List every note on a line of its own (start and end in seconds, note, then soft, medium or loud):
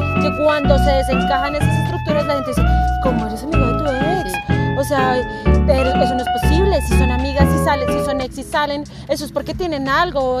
0.00 0.45 F#1 medium
0.00 0.13 B3 medium
0.00 0.13 D4 medium
0.00 0.13 F#4 medium
0.00 0.13 G#4 medium
0.00 0.48 E5 medium
0.16 0.28 B2 medium
0.16 0.28 F#3 medium
0.16 0.28 A3 medium
0.16 0.28 D4 medium
0.16 0.28 F#4 medium
0.49 0.63 E5 medium
0.64 1.42 B1 medium
0.64 0.87 B2 medium
0.64 0.87 F#3 medium
0.64 0.87 A3 medium
0.64 0.87 D4 medium
0.64 0.87 F#4 medium
0.64 1.11 F#5 medium
1.12 1.24 B2 medium
1.12 1.24 F#3 medium
1.12 1.25 A3 medium
1.12 1.25 D4 medium
1.12 1.25 F#4 medium
1.12 1.57 F#5 loud
1.61 2.38 E1 medium
1.61 1.83 E3 medium
1.61 1.83 A3 medium
1.61 1.84 D4 medium
1.61 1.84 E4 medium
1.61 1.84 A4 medium
1.61 2.10 A5 loud
2.09 2.21 E3 medium
2.09 2.21 A3 medium
2.09 2.21 D4 medium
2.09 2.21 E4 medium
2.09 2.21 A4 medium
2.09 2.57 E5 medium
2.57 3.34 B1 medium
2.57 2.80 E3 medium
2.57 2.80 A3 medium
2.57 2.80 D4 medium
2.57 2.80 E4 medium
2.57 2.80 A4 medium
2.57 3.33 F#5 medium
3.05 3.17 E3 medium
3.05 3.17 A3 medium
3.05 3.53 B3 medium
3.05 3.53 D4 medium
3.05 3.17 D4 medium
3.05 3.17 E4 medium
3.05 3.54 E4 soft
3.05 3.17 A4 medium
3.05 3.54 A4 medium
3.53 4.31 A1 medium
3.53 3.76 C#3 medium
3.53 3.76 E3 medium
3.53 3.76 A3 medium
3.53 3.76 C#4 medium
3.53 3.76 G#4 medium
3.53 3.87 E5 loud
3.85 4.33 G#5 loud
4.01 4.13 C#3 medium
4.01 4.13 E3 medium
4.01 4.13 A3 medium
4.01 4.13 C#4 medium
4.01 4.14 G#4 medium
4.34 4.39 G#5 medium
4.49 5.26 E1 medium
4.49 4.73 C#3 medium
4.49 4.72 E3 medium
4.49 4.73 A3 medium
4.49 4.73 C#4 medium
4.49 4.73 G#4 medium
4.49 4.97 A5 loud
4.97 5.10 C#3 medium
4.97 5.10 E3 medium
4.97 5.46 G#3 medium
4.97 5.46 A3 medium
4.97 5.10 A3 medium
4.97 5.46 C#4 medium
4.97 5.10 C#4 medium
4.97 5.46 E4 medium
4.97 5.10 G#4 medium
4.97 5.48 A5 loud
5.46 6.23 D2 medium
5.46 5.69 D3 medium
5.46 5.69 F#3 medium
5.46 5.69 B3 medium
5.46 6.20 B3 medium
5.46 6.20 D4 medium
5.46 5.69 F#4 medium
5.46 6.20 F#4 medium
5.46 5.69 A4 medium
5.46 6.20 A4 medium
5.46 5.54 D5 medium
5.78 6.23 F#5 medium
5.94 6.06 D3 medium
5.94 6.07 F#3 medium
5.94 6.07 B3 medium
5.94 6.07 F#4 medium
5.94 6.07 A4 medium
6.27 6.42 F#5 medium
6.42 6.83 C#2 medium
6.42 6.65 D3 medium
6.42 6.66 F#3 medium
6.42 6.66 B3 medium
6.42 6.66 F#4 medium
6.42 6.66 A4 medium
6.42 6.90 A5 loud
6.91 7.32 D2 medium
6.91 7.03 D3 medium
6.91 7.03 F#3 medium
6.91 7.03 B3 medium
6.91 7.03 F#4 medium
6.91 7.03 A4 medium
6.91 7.41 A5 loud
7.40 8.16 E2 loud
7.40 7.62 E3 medium
7.40 7.62 B3 medium
7.40 7.62 D4 medium
7.40 7.63 G#4 medium
7.40 7.71 C#5 medium
7.72 8.19 D5 medium
7.88 7.99 E3 medium
7.88 7.99 B3 medium
7.88 8.00 D4 medium
7.88 8.00 G#4 medium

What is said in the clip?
que cuando se desencajan esas estructuras la gente dice, ¿cómo eres amigo de tu ex? Sí. O sea, pero eso no es posible. Si son amigas y salen, si son ex y salen, eso es porque tienen algo,